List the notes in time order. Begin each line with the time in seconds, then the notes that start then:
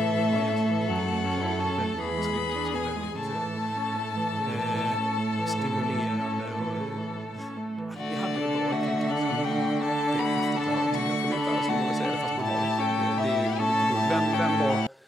Already playing: A2 A4 E5
0.00 E3
0.18 A3
0.35 C#4
0.52 A3
0.70 E3
0.88 F#2 F#3 F#5
1.05 A3
1.24 C#4
1.41 E4
1.59 C#4 A5
1.79 A3
1.98 E2 E3 G#4 B5
2.17 G#3
2.37 B3
2.55 D4
2.75 B3 G#5
2.96 G#3
3.15 A2 C#3 A4 A5
3.35 E3
3.56 A3
3.76 C#4
3.96 A3
4.16 E3
4.37 C#3
4.58 E3
4.77 A3
4.98 C#4
5.18 A3
5.39 E3
5.59 C#3
5.80 E3
6.00 A3
6.19 C#4
6.40 A3
6.59 E3
6.79 C#3
6.98 E3
7.16 A3
7.38 C#4
7.57 A3
7.78 E3
7.96 D3 A3 F#4 D5
8.35 D4 A4
8.72 A3 F#4 E5
9.09 D4 A4 F#5
9.45 A3 F#4 G5
9.82 D4 A4 A5
10.19 A3 F#4 B5
10.56 D4 A4 A5
10.94 A3 F#4 C#6
11.32 D4 A4 B5
11.68 A3 F#4 A5
12.04 D4 A4 F#5
12.40 A2 E4 G4 A5
12.78 C#4 A4 G5
13.18 E4 G4 E5
13.58 C#4 A4 A5
13.96 E4 G4
14.33 C#4 A4 G5
14.69 E4 G4 F#5